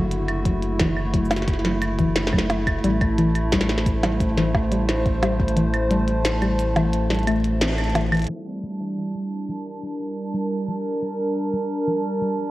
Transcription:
Already playing: F#1 D3 A3 E4 F#4
0.11 closed hi-hat
0.28 closed hi-hat, claves
0.45 F#3, kick, closed hi-hat
0.62 closed hi-hat
0.79 E3, kick, snare, closed hi-hat
0.97 claves
1.14 F#3, kick, closed hi-hat, shaker
1.25 shaker
1.31 snare, closed hi-hat, percussion blips, shaker
1.36 snare, shaker
1.42 snare
1.48 kick, snare, closed hi-hat
1.53 snare
1.59 snare
1.65 F#3, snare, closed hi-hat
1.82 closed hi-hat, claves
1.99 E3, kick, closed hi-hat
2.16 snare, closed hi-hat
2.27 snare
2.33 F#3, kick, claves
2.39 snare
2.50 closed hi-hat, percussion blips
2.67 kick, closed hi-hat, claves
2.84 A1 G3, closed hi-hat
2.93 A5
3.01 kick, closed hi-hat, claves
3.18 E3, closed hi-hat
3.35 closed hi-hat, claves
3.52 G3, kick, snare, closed hi-hat, shaker
3.61 snare
3.65 C5
3.69 snare
3.78 snare
3.86 kick, closed hi-hat, shaker
4.03 G3, snare, closed hi-hat, percussion blips
4.20 kick, closed hi-hat, shaker
4.37 E3, snare, closed hi-hat
4.55 kick, percussion blips
4.72 G3, closed hi-hat
4.89 snare, closed hi-hat
5.06 kick, closed hi-hat
5.23 G3, closed hi-hat, percussion blips
5.40 kick
5.48 closed hi-hat
5.57 E3, closed hi-hat
5.74 closed hi-hat, claves
5.91 G3, closed hi-hat
6.08 closed hi-hat
6.25 snare, closed hi-hat, shaker
6.42 G3, closed hi-hat, claves
6.59 closed hi-hat, shaker
6.76 E3, closed hi-hat, percussion blips
6.93 closed hi-hat
7.10 G3, snare, closed hi-hat
7.14 closed hi-hat
7.19 closed hi-hat
7.23 closed hi-hat
7.27 A3, closed hi-hat, claves
7.31 closed hi-hat
7.36 closed hi-hat
7.40 closed hi-hat
7.44 closed hi-hat
7.61 C4, snare, closed hi-hat
7.78 closed hi-hat, claves
7.84 closed hi-hat
7.90 closed hi-hat
7.95 E3, closed hi-hat, percussion blips
8.07 closed hi-hat
8.12 E3, closed hi-hat, claves
8.15 closed hi-hat
8.17 closed hi-hat
8.20 closed hi-hat
8.22 closed hi-hat
8.25 closed hi-hat
8.27 F3 G3, closed hi-hat
8.64 G3 D4
9.15 G3
9.47 F3 A#4
9.83 G3
10.34 G3
10.68 F3
11.02 G3
11.53 G3
11.87 F3
12.22 G3

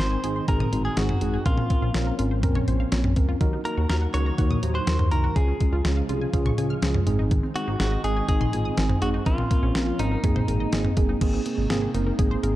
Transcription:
Already playing: D#3 G#3 C4 D#4
0.00 G#1 C4 D#4 A#4 C5
0.12 G#5
0.24 G#1 C4 D#4 G#4, closed hi-hat
0.36 C6
0.48 G#1 C4 D#4 G#4 A#4 G#5, kick, closed hi-hat
0.60 D#6, mid tom
0.72 G#1 C4 D#4 F#4 C6, closed hi-hat
0.85 G#4 G#6
0.97 G#1 G#3 C4 D#4 F#4 G#4, snare, closed hi-hat
1.09 D#4, mid tom
1.21 G#1 C4 D#4 G#4, closed hi-hat
1.34 G#4
1.46 A#1 F3 A#3 C4 C#4 F4 A#4, kick, closed hi-hat
1.58 C#4, mid tom
1.70 C4 C#4 A#4, kick, closed hi-hat
1.82 A#1 F4
1.94 A#1 C4 C#4 A#4, snare, closed hi-hat
2.07 A#4
2.19 G#1 C4 C#4 F4 A#4, closed hi-hat
2.31 C5
2.43 A#1 C4 C#4 A#4, kick, closed hi-hat, mid tom
2.55 C#5, mid tom
2.68 A#1 C4 C#4 C5, closed hi-hat
2.80 F5
2.92 A#1 A#3 C4 C#4 C#5, snare, closed hi-hat
3.04 C#4, mid tom
3.16 C#2 C4 C#4 A#4, kick, closed hi-hat
3.29 F4
3.41 D#2 D#3 F#3 D#4 F#4 A#4, kick, closed hi-hat
3.53 D#4
3.65 A#3 D#4 F#4 A#4, closed hi-hat
3.77 D#2 F#4
3.89 D#2 D#4 F#4 A#4, snare, closed hi-hat
4.02 F#5
4.14 C#2 D#4 F#4 A#4 C#5, closed hi-hat
4.26 A#5
4.38 D#2 D#4 F#4 A#4 F#5, kick, closed hi-hat
4.51 D#6, mid tom
4.63 D#2 D#4 F#4 C5 A#5, closed hi-hat
4.75 C5 F#6
4.87 D#2 F#3 D#4 F#4 A#4, snare, closed hi-hat
4.99 D#4, mid tom
5.12 C2 A#3 D#4 F#4 A#4, closed hi-hat
5.24 F#4
5.36 C#2 C#3 F3 G#3 C#4 F4 G#4, kick, closed hi-hat
5.48 C#4
5.60 G#3 C#4 F4 G#4, kick, closed hi-hat
5.73 C#2 F4
5.85 C#2 C#4 F4 G#4, snare, closed hi-hat
5.97 F5
6.09 C2 C#4 F4 G#4, closed hi-hat
6.21 G#5
6.33 C#2 C#4 F4 G#4 F5, kick, closed hi-hat
6.46 C#6, mid tom
6.58 C#2 C#4 F4 G#4 G#5, closed hi-hat
6.70 F6
6.82 C#2 F3 C#4 F4 G#4, snare, closed hi-hat
6.94 C#4, mid tom
7.07 G#1 D#3 G#3 C4 D#4 G#4, closed hi-hat
7.19 D#4
7.31 D#3, kick, closed hi-hat
7.43 C4
7.56 G#3 C4 D#4 F#4 G#4, closed hi-hat
7.68 G#1 D#4
7.80 G#1 C4 D#4 F#4 G#4, snare, closed hi-hat
7.92 D#5
8.04 G#1 C4 D#4 G#4, closed hi-hat
8.16 G#5
8.29 G#1 C4 D#4 G#4 D#5, kick, closed hi-hat
8.41 C6, mid tom
8.53 G#1 C4 D#4 F4 G#5, closed hi-hat
8.65 D#6
8.77 G#1 D#3 C4 D#4 G#4, snare, closed hi-hat
8.89 C4, mid tom
9.02 G#1 G#3 C4 D#4 F#4 G#4, closed hi-hat
9.14 D#4
9.26 A#1 F3 A#3 C4 C#4 F4 A#4, kick, closed hi-hat
9.38 C4, mid tom
9.51 A#3 C4 C#4 A#4, kick, closed hi-hat
9.63 A#1 C#4
9.75 A#1 C4 C#4 A#4, snare, closed hi-hat
9.87 F4
9.99 G#1 C4 C#4 D#4 A#4, closed hi-hat
10.12 A#4
10.24 G#1 G#3 A#3 C4 D#4 G#4, kick, closed hi-hat, mid tom
10.36 C5, mid tom
10.48 G#1 A#3 C4 G#4 A#4, closed hi-hat
10.60 D#5
10.72 G#1 G#3 A#3 C4 G#4, snare, closed hi-hat
10.85 C4, mid tom
10.97 F#1 A#3 C4 G#4, kick, closed hi-hat
11.09 D#4
11.21 G#1 C3 G#3 A#3 C4 D#4 G#4, kick, closed hi-hat, crash
11.33 C4
11.46 A#3 C4 G#4, closed hi-hat
11.58 G#1
11.70 G#1 A#3 C4 G#4, snare, closed hi-hat
11.82 G#4
11.94 F#1 A#3 C4 D#4 A#4, closed hi-hat
12.07 A#4
12.19 G#1 A#3 C4 G#4, kick, closed hi-hat
12.31 C5
12.43 G#1 A#3 C4 G#4 A#4, closed hi-hat

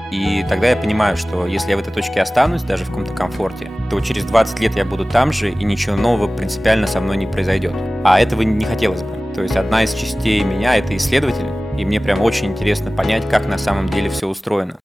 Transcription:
Already playing: E2 E3 G#3 B3 E4 B4 G#5
0.24 E2 A4 F#5, cajon slap
0.46 cajon bass
0.68 G#4 E5, cajon slap
1.13 E2, cajon slap
1.57 B4 G#5, cajon slap
2.01 B4 F#5, cajon slap
2.45 B1 B3 D#4 F#4, cajon bass
2.89 D#3 F#3 B3, cajon slap
3.34 cajon slap
3.77 B1, cajon slap
3.99 cajon bass
4.21 cajon bass, cajon slap
4.66 B1, cajon slap
5.10 F#1, cajon slap
5.54 F#1, cajon slap
5.97 B1 B3 C#4 D#4 F#4, cajon bass
6.42 cajon slap
6.64 B1
6.86 B3 C#4 D#4 G#4, cajon slap
7.30 F#1, cajon slap
7.52 cajon bass
7.73 B3 C#4 D#4 F#4, cajon slap
8.19 C#2, cajon slap
8.62 B3 C#4 D#4 F#4, cajon slap
9.07 cajon slap
9.50 B1 B3 C#4 D#4 G#4, cajon bass
9.95 cajon slap
10.17 B1
10.39 B3 C#4 D#4 G#4, cajon slap
10.83 F#1, cajon slap
11.05 cajon bass
11.27 B3 C#4 D#4 G#4, cajon bass, cajon slap
11.71 C#2, cajon slap
12.15 B3 C#4 D#4 F#4, cajon slap
12.60 G#1, cajon slap
13.03 C#2 G#2 C#3 G#3 B3 C#4 E4 G#4, cajon bass
13.47 cajon slap
13.70 C#2
13.92 B3 C#4 E4 G#4, cajon slap

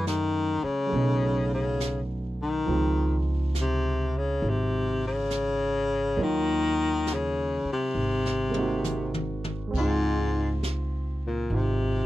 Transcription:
Already playing: F#2 F#3 G#3 A3 C#4 E5
0.07 D#3, snare, hi-hat pedal
0.63 C#3, muted upright bass stroke
0.86 F#3 A3
0.92 B1 B3 C#4, brush sweep
0.97 D#4
1.54 C#3
1.80 snare, hi-hat pedal
2.42 D#3
2.66 C#2 F3 G#3 C4 F4, brush sweep
2.72 D#4
3.55 snare, hi-hat pedal
3.61 C3
4.18 C#3
4.42 G#1, brush sweep
4.49 C3
5.07 C#3
5.30 snare, hi-hat pedal
6.17 D#2 F#3 A#3 D#4 F4 C#5, brush sweep
6.23 D#3
7.07 snare, hi-hat pedal
7.14 C#3
7.65 muted upright bass stroke
7.72 C3
7.95 G#1
8.26 snare
8.49 G#3 A#3
8.54 C4 D#4, high tom
8.59 F#4
8.84 hi-hat pedal, mid tom
9.14 mid tom
9.44 mid tom
9.67 G#3 C4
9.74 C#2 G#2 D#4, brush sweep, kick, ride
9.79 F4
10.63 snare, hi-hat pedal
11.27 A#2
11.50 G#1 D#4 F4, brush sweep
11.55 C3

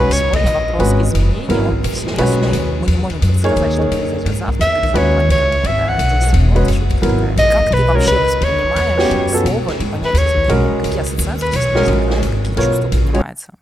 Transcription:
Already playing: B4
0.09 C#2 C#5, ride
0.33 D#5, kick, ride
0.44 A#1, hi-hat pedal
0.79 G#1 G#3 C#4 F#4 B4, ride
1.14 F#1, hi-hat pedal, ride
1.36 muted upright bass stroke
1.49 G#1 F#3 B3 E4 A#4, ride
1.72 kick
1.84 A#1, hi-hat pedal, ride
1.95 snare
2.07 snare
2.18 B1 G#3 C#4 F#4 B4, ride
2.30 snare
2.41 snare
2.52 D#2, hi-hat pedal, ride
2.87 E2, ride
3.09 muted upright bass stroke, ride
3.21 F#2, hi-hat pedal, ride
3.44 A#3 D#4 G#4 C#5, ride
3.56 D#2, ride
3.78 A#3 D#4 G#4 C#5
3.91 F#2, hi-hat pedal, ride
4.25 G#2, ride
4.48 kick
4.59 E2 E5, hi-hat pedal, ride
4.83 kick, ride
4.94 D#2 G#3 C#4 F#4 B4 C#5, ride
5.29 C#2 C#5, hi-hat pedal, ride
5.52 ride
5.64 G#1 E5, ride
5.88 F#5
5.98 B1, hi-hat pedal, ride
6.21 snare
6.33 E1, ride
6.55 G#3 C#4 F#4 B4, ride
6.67 F#1, hi-hat pedal, ride
6.90 kick, ride
7.02 G#1 F#3 B3 E4 A#4, ride
7.36 A#1 D#5, snare, hi-hat pedal, ride
7.60 kick
7.71 B1 B4, ride
7.93 G#3 C#4 F#4 A#4 C#5
8.06 C#2 B4, hi-hat pedal, ride
8.41 D#2 C#5, ride
8.64 muted upright bass stroke
8.75 E2, hi-hat pedal, ride
8.97 B3 C#4 F#4 G4, snare
9.10 F#2, ride
9.33 B3 C#4 F#4 A4
9.44 B2, hi-hat pedal, ride
9.67 muted upright bass stroke, snare, ride
9.79 G#2, ride
10.01 B4, muted upright bass stroke, snare
10.13 D#2, hi-hat pedal, ride
10.18 C#5
10.37 kick
10.48 B1 G#3 C#4 F#4 A#4, ride
10.71 muted upright bass stroke
10.83 C#2, hi-hat pedal, ride
11.06 ride
11.18 D#2, ride
11.41 B4, ride
11.53 B1 C#5, hi-hat pedal, ride
11.75 G#3 C#4 F#4 A#4, snare
11.87 A#1, ride
12.10 snare
12.22 G#1, hi-hat pedal, ride
12.44 ride
12.57 B1 B3 F4 A#4 C#5, ride
12.92 A#1, hi-hat pedal, ride
13.13 G#3 C#4 F#4 C#5, ride

